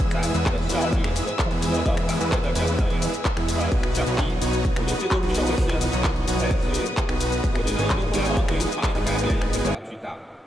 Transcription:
Already playing: string section G#5 E6
0.00 analog synth bass E2, supersaw synth E3 G#3 B3 E4 G#4, string section B4
0.11 finger snap, closed hi-hat
0.23 open hi-hat, shaker
0.34 analog synth bass E2, supersaw synth E3 G#3 B3 E4 B4, closed hi-hat, shaker
0.46 kick, clap, closed hi-hat, shaker
0.58 closed hi-hat
0.69 analog synth bass E2, supersaw synth E3 G#3 B3 E4 B4, open hi-hat, shaker
0.81 closed hi-hat, shaker
0.93 kick, closed hi-hat, shaker
1.04 analog synth bass E2, supersaw synth E3 G#3 B3 E4 G#4, finger snap, closed hi-hat
1.16 open hi-hat, shaker
1.28 closed hi-hat, shaker
1.39 kick, clap, closed hi-hat, shaker
1.51 analog synth bass E2, supersaw synth E3 G#3 B3 E4 G#4, closed hi-hat
1.62 open hi-hat, shaker
1.74 closed hi-hat, shaker
1.86 analog synth bass E2, supersaw synth E3 G#3 B3 E4 G#4, kick, closed hi-hat, shaker
1.97 finger snap, closed hi-hat
2.09 open hi-hat, shaker
2.21 analog synth bass E2, supersaw synth E3 G#3 B3 E4 B4, closed hi-hat, shaker
2.32 kick, clap, closed hi-hat, shaker
2.44 closed hi-hat
2.55 analog synth bass E2, supersaw synth E3 G#3 B3 E4 B4, open hi-hat, shaker
2.67 shaker
2.79 kick, closed hi-hat, shaker
2.90 analog synth bass E2, supersaw synth E3 G#3 B3 E4 G#4, closed hi-hat
3.02 open hi-hat, shaker
3.14 closed hi-hat, shaker
3.25 kick, clap, closed hi-hat, shaker
3.37 analog synth bass E2, supersaw synth E3 G#3 B3 E4 G#4, finger snap, closed hi-hat
3.48 open hi-hat, shaker
3.60 shaker
3.72 analog synth bass B1, supersaw synth F#3 B3 D#4 F#4 B4, string section F#5 D#6, kick, closed hi-hat, shaker
3.83 finger snap, closed hi-hat
3.95 open hi-hat, shaker
4.07 analog synth bass B1, supersaw synth F#3 B3 D#4 F#4 C#5, closed hi-hat, shaker
4.18 kick, clap, closed hi-hat, shaker
4.30 closed hi-hat
4.42 analog synth bass B1, supersaw synth F#3 B3 D#4 F#4 C#5, open hi-hat, shaker
4.53 closed hi-hat, shaker
4.65 kick, closed hi-hat, shaker
4.76 analog synth bass B1, supersaw synth F#3 B3 D#4 F#4 B4, finger snap, closed hi-hat
4.88 open hi-hat, shaker
5.00 closed hi-hat, shaker
5.11 kick, clap, closed hi-hat, shaker
5.23 analog synth bass B1, supersaw synth F#3 B3 D#4 F#4 B4, closed hi-hat
5.35 open hi-hat, shaker
5.46 closed hi-hat, shaker
5.58 analog synth bass B1, supersaw synth F#3 B3 D#4 F#4 B4, kick, closed hi-hat, shaker
5.69 finger snap, closed hi-hat
5.81 open hi-hat, shaker
5.93 analog synth bass B1, supersaw synth F#3 B3 D#4 F#4 C#5, closed hi-hat, shaker
6.04 kick, clap, closed hi-hat, shaker
6.16 closed hi-hat
6.28 analog synth bass B1, supersaw synth F#3 B3 D#4 F#4 C#5, open hi-hat, shaker
6.39 closed hi-hat, shaker
6.51 kick, closed hi-hat, shaker
6.62 analog synth bass B1, supersaw synth F#3 B3 D#4 F#4 B4, closed hi-hat
6.74 open hi-hat, shaker
6.86 closed hi-hat, shaker
6.97 kick, clap, closed hi-hat, shaker
7.09 analog synth bass B1, supersaw synth F#3 B3 D#4 F#4 B4, finger snap, closed hi-hat
7.21 open hi-hat, shaker
7.32 closed hi-hat, shaker
7.44 analog synth bass G#1, supersaw synth G#3 B3 D#4 G#4 B4, string section G#5, kick, closed hi-hat, shaker
7.55 finger snap, closed hi-hat
7.67 open hi-hat, shaker
7.79 analog synth bass G#1, supersaw synth G#3 B3 D#4 G#4 C#5, closed hi-hat, shaker
7.90 kick, clap, closed hi-hat, shaker
8.02 closed hi-hat
8.13 analog synth bass G#1, supersaw synth G#3 B3 D#4 G#4 C#5, open hi-hat, shaker
8.25 closed hi-hat, shaker
8.37 kick, closed hi-hat, shaker
8.48 analog synth bass G#1, supersaw synth G#3 B3 D#4 G#4 B4, finger snap, closed hi-hat
8.60 open hi-hat, shaker
8.72 closed hi-hat, shaker
8.83 kick, clap, closed hi-hat, shaker
8.95 analog synth bass G#1, supersaw synth G#3 B3 D#4 G#4 B4, closed hi-hat
9.07 open hi-hat, shaker
9.18 closed hi-hat, shaker
9.30 analog synth bass G#1, supersaw synth G#3 B3 D#4 G#4, kick, closed hi-hat, shaker
9.42 finger snap, closed hi-hat
9.53 open hi-hat, shaker
9.64 analog synth bass G#1, supersaw synth G#3 B3 D#4 G#4 C#5, closed hi-hat, shaker

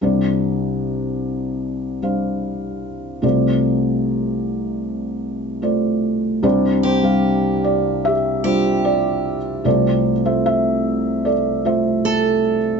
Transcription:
0.01 felt piano C2 C3 G3 D4 C5 D5
2.02 felt piano G3 D4 C5 F5
3.22 felt piano C2 C3 A3 F4 C5 D5
5.62 felt piano A3 F4 C5 D5
6.43 felt piano C2 C3 G3 D4 C5 D5
6.83 steel-string acoustic guitar G4, felt piano C5
7.03 felt piano G3 D4 C5 F5
7.64 felt piano D5
8.05 felt piano G4 E5
8.44 felt piano G3 D4 F4 C5, steel-string acoustic guitar G4
8.85 felt piano D5
9.64 felt piano C2 C3 A3 F4 A4 C5 D5
10.25 felt piano A3 F4 C5 E5
10.46 felt piano E5
11.25 felt piano A4 D5
11.65 felt piano A3 F4 C5 E5
12.05 steel-string acoustic guitar A4

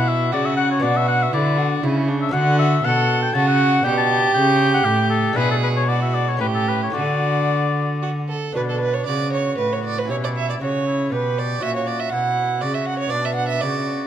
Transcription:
Already playing: lute B2 C#4 F#4, cello B2, violin E4
0.08 oboe E5
0.32 cello C#3, lute C#3, violin F#4, oboe D5
0.46 oboe E5
0.57 oboe F#5
0.71 oboe C#5
0.80 cello B2, lute B3 D4 F#4, violin F#4, oboe D5
0.84 lute B2
0.97 oboe E5
1.08 oboe F#5
1.22 oboe E5
1.33 cello D3, lute D3, violin E4, oboe D5
1.58 violin F#4
1.83 cello C#3, lute C#3, violin E4
2.08 violin D4
2.21 oboe E5
2.29 lute A3 F#4, oboe F#5
2.34 lute D3, cello D3, violin F#4
2.59 oboe E5
2.84 cello B2, lute B2, violin A4, oboe F#5
3.22 oboe G5
3.34 cello C#3, lute C#3, violin F#4, oboe A5
3.47 oboe F#5
3.83 cello B2, lute B2 D4, oboe G5
3.87 violin G4
3.97 oboe A5
4.34 lute C#3, cello C#3, oboe G5
4.74 oboe F#5
4.85 cello A2, lute A2, oboe G4
5.10 oboe A4
5.33 cello B2, lute G#3 D4 E4, oboe B4
5.37 lute B2, violin G#4
5.51 oboe A4
5.63 oboe B4
5.76 oboe C#5
5.88 violin F#4, oboe D5
6.02 oboe E5
6.14 oboe D5
6.28 oboe C#5
6.37 cello A2, lute A3 C#4 G4, violin G4, oboe B4
6.41 lute A2
6.54 oboe A4
6.69 oboe B4
6.83 oboe C#5
6.90 lute A3 F#4, oboe D5
6.94 lute D3, cello D3, violin F#4
8.02 violin F#4
8.29 violin A4
8.52 lute B3 D4 F#4, violin B4
8.56 cello B2, lute B2, oboe D4
8.70 violin A4
8.81 violin B4
8.94 violin C#5
9.06 cello C#3, lute C#3, oboe F#4, violin D5
9.33 violin C#5
9.58 lute A2, cello A2, violin B4
9.73 violin C#5
9.85 violin D5
9.98 violin B4
10.05 lute C#4 E4 G4
10.10 cello B2, lute B2, oboe E4, violin C#5
10.24 violin D5
10.37 violin E5
10.50 violin D5
10.61 cello C#3, lute C#3, oboe F#4, violin C#5
10.87 oboe E4
11.12 lute B2, cello B2, oboe G4, violin B4
11.39 violin D5
11.58 cello A#2, lute C#4 F#4, oboe F#4
11.62 lute A#2, violin E5
11.76 violin C#5
11.87 violin D5
12.00 violin E5
12.10 lute B2, cello B2, oboe E4, violin F#5
12.61 lute C#3, cello C#3, oboe F#4, violin D5
12.74 violin E5
12.86 violin F#5
12.99 violin C#5
13.07 lute B3 D4 F#4, violin D5
13.12 lute B2, cello B2, oboe D4
13.25 violin E5
13.35 violin F#5
13.48 violin E5
13.61 cello C#3, lute C#3, oboe F#4, violin D5

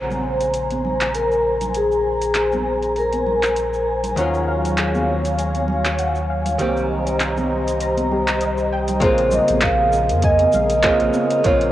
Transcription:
Already playing: sub bass A#1, hollow-body jazz guitar C#3 G#3 A#3 C4 F4, vibraphone C5, analog synth pad C5 G#5 A#5
0.11 high conga, low conga, cabasa
0.41 closed hi-hat, cabasa
0.54 closed hi-hat, cabasa
0.71 closed hi-hat, high conga, cabasa
0.85 low conga
1.01 clap, closed hi-hat, cabasa
1.15 vibraphone A#4, closed hi-hat, cabasa
1.32 cabasa
1.61 closed hi-hat, low conga, cabasa
1.75 vibraphone G#4, closed hi-hat, cabasa
1.92 cabasa
2.22 closed hi-hat, cabasa
2.35 clap, closed hi-hat, cabasa
2.52 high conga, low conga, cabasa
2.82 closed hi-hat, cabasa
2.96 vibraphone A#4, closed hi-hat, cabasa
3.12 closed hi-hat, high conga, cabasa
3.26 low conga
3.43 clap, closed hi-hat, cabasa
3.56 closed hi-hat, cabasa
3.74 cabasa
4.04 closed hi-hat, low conga, cabasa
4.16 sub bass D#2, hollow-body jazz guitar D#3 F#3 G#3 C#4, analog synth pad F#3 C#5 F5, synth pluck F#5, closed hi-hat, cabasa
4.20 hollow-body jazz guitar F4
4.34 cabasa
4.48 synth pluck F5
4.65 closed hi-hat, cabasa
4.78 synth pluck G#4, clap, closed hi-hat, cabasa
4.95 high conga, low conga, cabasa
5.25 closed hi-hat, cabasa
5.39 closed hi-hat, cabasa
5.55 closed hi-hat, high conga, cabasa
5.68 low conga
5.85 clap, closed hi-hat, cabasa
5.99 synth pluck F#5, closed hi-hat, cabasa
6.15 cabasa
6.30 synth pluck F5
6.46 closed hi-hat, low conga, cabasa
6.58 sub bass C2, hollow-body jazz guitar D#3 G3 A#3 C4 G4, synth pluck G4, analog synth pad G4 C5 D#5 A#5, closed hi-hat, cabasa
6.77 cabasa
7.07 closed hi-hat, cabasa
7.20 clap, closed hi-hat, cabasa
7.37 high conga, low conga, cabasa
7.68 closed hi-hat, cabasa
7.80 synth pluck A#5, closed hi-hat, cabasa
7.97 closed hi-hat, high conga, cabasa
8.11 synth pluck G4, low conga
8.28 clap, closed hi-hat, cabasa
8.41 synth pluck D#5, closed hi-hat, cabasa
8.58 cabasa
8.72 synth pluck G5
8.88 closed hi-hat, low conga, cabasa
9.00 sub bass A#1, hollow-body jazz guitar C#3 G#3 A#3 C4, analog synth pad A#3 G#4 A#4, synth pluck G#4, kick, closed hi-hat, cabasa
9.04 hollow-body jazz guitar F4, vibraphone C5
9.18 closed hi-hat
9.31 vibraphone D#5, low conga, cabasa
9.48 sub bass A#1, closed hi-hat, high conga, cabasa
9.61 vibraphone F5, kick, clap, closed hi-hat, cabasa
9.92 cabasa
10.09 sub bass F2, closed hi-hat, cabasa
10.22 vibraphone D#5, synth pluck G#5, kick, closed hi-hat, cabasa
10.39 closed hi-hat, high conga
10.52 sub bass A#1, synth pluck F5, low conga, cabasa
10.70 closed hi-hat, cabasa
10.83 hollow-body jazz guitar C#3 G#3 A#3 C4 F4, synth pluck G#4, kick, clap, closed hi-hat, cabasa
11.00 sub bass A#1, closed hi-hat
11.14 high conga, cabasa
11.30 closed hi-hat, cabasa
11.44 sub bass A#1, hollow-body jazz guitar C#3 G#3 A#3 C4 F4, vibraphone C#5, kick, closed hi-hat, cabasa
11.61 closed hi-hat

